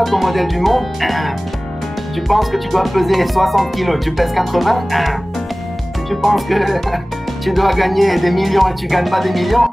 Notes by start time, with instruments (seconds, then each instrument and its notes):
Already playing: fingered electric bass F2
0.06 grand piano A#3 C#4 F4 G4, clean electric guitar G#4, closed hi-hat
0.12 grand piano G#4
0.22 fingered electric bass D#2, snare, closed hi-hat
0.50 kick, closed hi-hat
0.66 fingered electric bass D#2, grand piano D#3 G#3 C4 D#4 G#4, clean electric guitar G4, kick, closed hi-hat
0.94 closed hi-hat
1.02 grand piano G#3 C4 D#4 F4
1.09 fingered electric bass F2, snare, closed hi-hat
1.38 closed hi-hat
1.46 snare
1.53 fingered electric bass D#2, grand piano D#3 G#3 C#4 D#4 F4, kick, closed hi-hat
1.81 grand piano G#3 C#4 D#4 G#4, snare, closed hi-hat
1.97 fingered electric bass D#2, clean electric guitar G#4, snare, closed hi-hat
2.26 kick, closed hi-hat
2.41 fingered electric bass G#1, grand piano G#2 A#3 C4 F4 G#4, clean electric guitar A#4, kick, closed hi-hat
2.71 closed hi-hat
2.77 grand piano A#3 C4 F4 G#4
2.85 fingered electric bass C2, snare, closed hi-hat
3.14 clean electric guitar C5, closed hi-hat
3.22 snare
3.29 fingered electric bass D#2, clean electric guitar D#5, kick, closed hi-hat
3.57 grand piano A#3 C4 F4 G4, clean electric guitar C5, closed hi-hat
3.73 fingered electric bass C2, snare, closed hi-hat
4.02 fingered electric bass B1, clean electric guitar A#4, kick, closed hi-hat
4.17 fingered electric bass A#1, grand piano A#2 A#3 C4 D4 G#4, clean electric guitar G#4, kick, closed hi-hat
4.47 closed hi-hat
4.53 grand piano A#3 C4 D4 G#4
4.61 fingered electric bass F2, snare, closed hi-hat
4.90 closed hi-hat
4.98 snare
5.06 fingered electric bass F2, kick, closed hi-hat
5.34 grand piano A#3 C4 D4 F4, closed hi-hat
5.50 fingered electric bass F2, clean electric guitar F5, snare, closed hi-hat
5.79 fingered electric bass E2, kick, closed hi-hat
5.93 fingered electric bass D#2, grand piano D#3 C#4 D#4 F4 G4, clean electric guitar C#5, kick, closed hi-hat
6.24 closed hi-hat
6.30 grand piano C#4 D#4 F4 G4
6.38 fingered electric bass C#2, clean electric guitar A#4, snare, closed hi-hat
6.67 closed hi-hat
6.83 fingered electric bass A#1, clean electric guitar C5, kick, closed hi-hat
7.11 grand piano C#4 D#4 F4 A#4, clean electric guitar A#4, closed hi-hat
7.27 fingered electric bass C#2, snare, closed hi-hat
7.56 clean electric guitar G#4, kick, closed hi-hat
7.71 fingered electric bass F2, grand piano D#4 F4 G4 G#4, kick, closed hi-hat
8.01 closed hi-hat
8.09 grand piano D#4 F4 A#4 G5
8.16 fingered electric bass D#2, snare, closed hi-hat
8.45 closed hi-hat
8.53 snare
8.61 fingered electric bass C2, kick, closed hi-hat
8.90 grand piano D#4 F4 G4 G#4, snare, closed hi-hat
9.05 fingered electric bass G2, clean electric guitar D#5, snare
9.20 snare
9.35 snare
9.43 snare
9.50 fingered electric bass G#1, grand piano G#2 C4 F4 G#4 A#4, tonewheel organ F3 A#3 C4 G#4, clean electric guitar C5, kick, closed hi-hat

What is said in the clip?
à ton modèle du monde, hein. si tu penses que tu dois peser 60 kilos, tu pèses 80, hein. Si tu penses que tu dois gagner des millions et tu ne gagnes pas des millions,